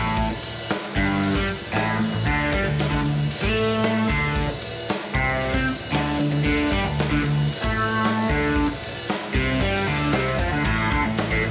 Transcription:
Already playing: A1 A2
0.17 kick, ride
0.30 muted overdriven electric guitar stroke, muted picked electric bass stroke
0.43 ride
0.70 snare, ride
0.96 G1 G2, kick, ride
1.23 ride
1.35 G2 G3, kick, snare
1.49 ride
1.73 A1 A2, snare, ride
1.99 A1 A2, ride
2.13 A1 A2
2.25 D2 D3, kick, crash
2.52 G2 G3, kick, ride
2.63 D2 D3
2.79 snare, ride
2.90 D2 D3, kick
3.03 D2 D3, ride
3.31 ride
3.42 A2 A3, kick
3.57 ride
3.83 snare, ride
4.08 D2 D3, kick, ride
4.35 kick, ride
4.49 muted picked electric bass stroke, muted overdriven electric guitar stroke
4.62 ride
4.89 snare, ride
5.15 C2 C3, kick, ride
5.41 ride
5.54 C3 C4, kick, snare
5.68 ride
5.92 D2 D3, snare, ride
6.19 D2 D3, ride
6.31 D2 D3
6.44 D2 D3, kick, ride
6.70 G2 G3, kick, ride
6.84 D2 D3
6.99 snare, ride
7.11 D2 D3, kick
7.24 D2 D3, ride
7.52 ride
7.62 A2 A3, kick
7.79 ride
8.04 snare, ride
8.29 D2 D3, kick, ride
8.56 kick, ride
8.68 muted picked electric bass stroke, muted overdriven electric guitar stroke
8.83 ride
9.09 snare, ride
9.34 C2 C3, kick, ride
9.60 G2 G3, kick, ride
9.75 snare
9.86 D2 D3, ride
10.12 C2 C3, snare, ride
10.38 F2 F3, kick, ride
10.53 D2 D3
10.65 A1 A2, kick, crash
10.91 D2 D3, kick, ride
11.04 A1 A2
11.18 snare, ride
11.31 A1 A2, kick
11.43 A1 A2, ride

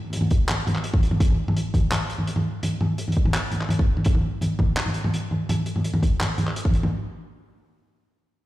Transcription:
0.04 mid tom
0.10 closed hi-hat, mid tom
0.16 mid tom
0.21 mid tom
0.31 kick, closed hi-hat
0.48 clap, closed hi-hat, mid tom
0.67 closed hi-hat, mid tom
0.75 clap
0.84 closed hi-hat
0.93 kick, mid tom
1.03 closed hi-hat
1.11 mid tom
1.20 kick, closed hi-hat
1.30 mid tom
1.48 mid tom
1.57 closed hi-hat
1.74 kick, closed hi-hat, mid tom
1.92 clap, closed hi-hat, mid tom
2.10 closed hi-hat
2.18 mid tom
2.27 closed hi-hat
2.36 mid tom
2.63 closed hi-hat, mid tom
2.81 mid tom
2.98 closed hi-hat
3.08 mid tom
3.12 closed hi-hat
3.17 kick
3.25 mid tom
3.33 clap, closed hi-hat
3.51 closed hi-hat, mid tom
3.61 clap
3.69 closed hi-hat, mid tom
3.79 kick
3.97 mid tom
4.05 kick, closed hi-hat
4.15 mid tom
4.41 closed hi-hat, mid tom
4.59 kick, mid tom
4.77 clap, closed hi-hat
4.86 mid tom
4.94 closed hi-hat
5.04 mid tom
5.14 closed hi-hat
5.31 mid tom
5.49 closed hi-hat, mid tom
5.66 closed hi-hat
5.76 mid tom
5.84 closed hi-hat
5.94 mid tom
6.03 kick, closed hi-hat
6.20 clap, closed hi-hat, mid tom
6.38 closed hi-hat, mid tom
6.47 clap
6.56 closed hi-hat
6.65 kick
6.69 mid tom
6.74 closed hi-hat
6.83 mid tom

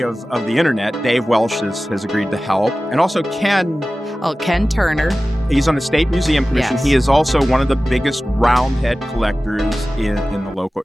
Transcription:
Already playing: D3 G#3 E4
0.36 D4 G#4 B4 E5
0.93 D4 G#4 B4 E5
1.51 D4 G#4 B4 E5
2.09 D4 G#4 B4 E5
2.66 D4 G#4 B4 E5
3.24 D4 G#4 B4 E5
3.82 D4 G#4 B4 E5
4.39 D4 G#4 B4 E5
4.53 A1 C3 A3 G4
4.97 A1 C4 G4 A4 E5
5.10 snare, clap
5.55 C4 G4 A4 E5
5.98 A1
6.13 C4 G4 A4 E5
6.26 snare, clap
6.70 C4 G4 A4 E5
6.84 A1
7.28 A1 C4 G4 A4 E5
7.41 snare, clap
7.86 C4 G4 A4 E5
8.28 A1
8.43 C4 G4 A4 G5
8.56 snare, clap
9.01 C4 G4 A4 E5
9.15 E1 D3 G#3 E4
9.59 E1 D4 G#4 B4 E5
9.72 snare, clap
10.16 D4 G#4 B4 E5

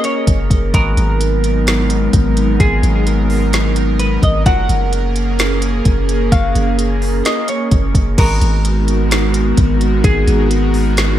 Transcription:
Already playing: A#3 C#4 G#4 A#4
0.04 C#5, closed hi-hat
0.27 F#1, kick, closed hi-hat
0.50 F#1, kick, closed hi-hat
0.74 G#1 F#3 G#3 B3 D#4 F#4 A#4, kick, closed hi-hat
0.97 G#1, closed hi-hat
1.21 closed hi-hat
1.44 closed hi-hat
1.67 snare, closed hi-hat
1.90 closed hi-hat
2.13 G#1, kick, closed hi-hat
2.37 closed hi-hat
2.60 G#1 F4 G#4, kick, closed hi-hat
2.83 G#1, closed hi-hat
3.07 closed hi-hat
3.30 open hi-hat
3.53 snare, closed hi-hat
3.76 closed hi-hat
3.99 B4, closed hi-hat
4.23 G#1 D#5, kick, closed hi-hat
4.46 F#1 F3 F#3 A#3 C#4 G#4 A#4 F#5, kick, closed hi-hat
4.69 F#1, closed hi-hat
4.93 closed hi-hat
5.16 closed hi-hat
5.39 snare, closed hi-hat
5.62 closed hi-hat
5.85 F#1, kick, closed hi-hat
6.09 closed hi-hat
6.32 F#1 F#4 F5, kick, closed hi-hat
6.55 F#1, closed hi-hat
6.79 closed hi-hat
7.02 open hi-hat
7.25 D#5, snare, closed hi-hat
7.48 C#5, closed hi-hat
7.71 F#1, kick, closed hi-hat
7.95 F#1, kick, closed hi-hat
8.18 G#1 G#3 B3 D#4 F#4 A#4, kick, closed hi-hat, crash
8.41 G#1, closed hi-hat
8.65 closed hi-hat
8.88 closed hi-hat
9.11 snare, closed hi-hat
9.34 closed hi-hat
9.57 G#1, kick, closed hi-hat
9.81 closed hi-hat
10.04 G#1 G#4, kick, closed hi-hat
10.27 G#1, closed hi-hat
10.51 closed hi-hat
10.74 open hi-hat
10.97 snare, closed hi-hat

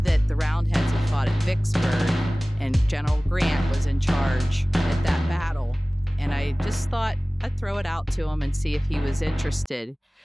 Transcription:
0.08 G#1, kick, closed hi-hat
0.41 closed hi-hat
0.74 snare, closed hi-hat
0.93 snare
1.07 closed hi-hat
1.27 snare
1.41 closed hi-hat
1.74 snare, closed hi-hat
1.82 snare, closed hi-hat
1.92 snare, closed hi-hat
2.00 snare, closed hi-hat
2.07 snare, closed hi-hat
2.41 closed hi-hat
2.74 kick, closed hi-hat
3.08 kick, closed hi-hat
3.25 F#1
3.40 snare, closed hi-hat
3.60 snare
3.74 closed hi-hat
4.07 snare, closed hi-hat
4.27 snare
4.40 closed hi-hat
4.73 snare, closed hi-hat
4.92 closed hi-hat
5.07 D#2, snare, closed hi-hat
5.40 F#1, closed hi-hat
5.74 closed hi-hat
6.07 closed hi-hat
6.27 snare
6.41 closed hi-hat
6.60 snare
6.73 closed hi-hat
7.07 closed hi-hat
7.40 closed hi-hat
7.74 closed hi-hat
8.07 F#1, closed hi-hat
8.41 closed hi-hat
8.74 closed hi-hat
8.94 snare
9.08 closed hi-hat
9.27 snare
9.41 closed hi-hat

